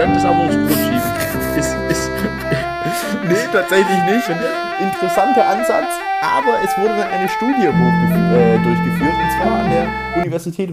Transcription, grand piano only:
X:1
M:3/4
L:1/8
Q:"Swing" 1/4=141
K:Flyd
V:1 name="Grand piano" clef=bass
[G,,,G,,]2 [G,A,D]2 z2 | [C,,C,]2 [G,CE]2 z2 | z6 | z6 |
z6 | z6 | [F,,,F,,]2 [G,A,F]2 z2 | C,,2 [G,A,F]2 z2 |]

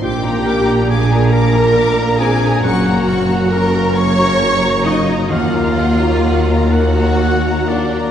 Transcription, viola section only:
X:1
M:6/8
L:1/8
Q:3/8=45
K:Eb
V:1 name="Viola section"
G2 A B2 A | _G2 B _d2 E | F3 _G2 D |]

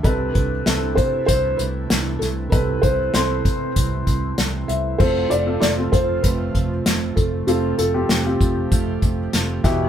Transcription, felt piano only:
X:1
M:4/4
L:1/8
Q:1/4=97
K:Flyd
V:1 name="Felt piano"
A B2 c c B2 A | B c3 z3 e | c d d c B3 A | G A6 e |]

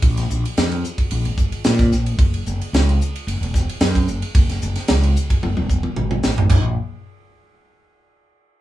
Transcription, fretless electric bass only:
X:1
M:4/4
L:1/16
Q:"Swing 16ths" 1/4=111
K:Gblyd
V:1 name="Fretless electric bass" clef=bass
B,,,2 B,,, z F,,2 z2 B,,, A,,,2 z B,,2 B,,,2 | G,,,2 G,,, z D,,2 z2 G,,, _F,,,2 z G,,2 G,,, z | G,,,2 G,,, z D,,2 z2 G,,, _F,,,2 z A,,,2 =A,,,2 | B,,,2 z12 z2 |]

